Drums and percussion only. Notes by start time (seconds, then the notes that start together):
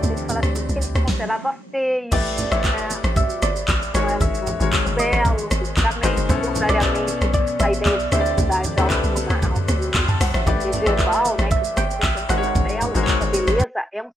0.03 low conga, shaker
0.17 shaker
0.29 low conga, shaker
0.43 cross-stick, shaker
0.55 high bongo, shaker
0.69 shaker
0.82 shaker
0.95 cross-stick, shaker
1.08 kick, snare
2.12 kick, crash, low conga, shaker
2.26 shaker
2.38 low conga, shaker
2.52 cross-stick, shaker
2.64 kick, clap, high bongo, shaker
2.78 shaker
2.90 low bongo, shaker
3.04 cross-stick, shaker
3.16 kick, low conga, shaker
3.30 shaker
3.42 cross-stick, low bongo, shaker
3.56 shaker
3.68 kick, clap, high bongo, low bongo, shaker
3.82 shaker
3.95 cross-stick, shaker
4.08 high bongo, shaker
4.21 kick, low conga, shaker
4.34 shaker
4.47 low conga, shaker
4.61 shaker
4.73 kick, clap, high bongo, shaker
4.86 shaker
4.99 low bongo, shaker
5.13 cross-stick, shaker
5.25 kick, low conga, shaker
5.38 shaker
5.51 cross-stick, low bongo, shaker
5.65 shaker
5.77 kick, clap, high bongo, low bongo, shaker
5.91 shaker
6.03 cross-stick, shaker
6.17 high bongo, shaker
6.29 kick, low conga, shaker
6.43 shaker
6.55 low conga, shaker
6.69 cross-stick, shaker
6.81 kick, clap, high bongo, shaker
6.95 shaker
7.08 low bongo, shaker
7.21 cross-stick, shaker
7.34 kick, low conga, shaker
7.47 shaker
7.60 cross-stick, low bongo, shaker
7.73 shaker
7.86 kick, clap, high bongo, low bongo, shaker
8.00 shaker
8.12 cross-stick, shaker
8.26 high bongo, shaker
8.38 kick, low conga, shaker
8.52 shaker
8.64 low conga, shaker
8.78 cross-stick, shaker
8.90 kick, clap, high bongo, shaker
9.04 shaker
9.17 low bongo, shaker
9.30 cross-stick, shaker
9.42 kick, low conga, shaker
9.56 mid tom, shaker
9.68 cross-stick, low bongo, shaker
9.82 shaker
9.94 kick, clap, high bongo, low bongo, shaker
10.08 mid tom, shaker
10.21 cross-stick, open hi-hat, shaker
10.34 cross-stick, high bongo, shaker
10.47 kick, low conga, shaker
10.60 shaker
10.73 low conga, shaker
10.86 cross-stick, shaker
10.99 kick, clap, high bongo, shaker
11.12 shaker
11.25 low bongo, shaker
11.39 cross-stick, shaker
11.51 kick, low conga, shaker
11.64 shaker
11.77 cross-stick, low bongo, shaker
11.91 shaker
12.03 kick, clap, high bongo, low bongo, shaker
12.17 shaker
12.29 cross-stick, shaker
12.43 high bongo, shaker
12.55 kick, low conga, shaker
12.69 shaker
12.81 low conga, shaker
12.95 shaker
13.07 kick, clap, high bongo, shaker
13.21 shaker
13.34 low bongo, shaker
13.47 cross-stick, shaker
13.60 kick, low conga, shaker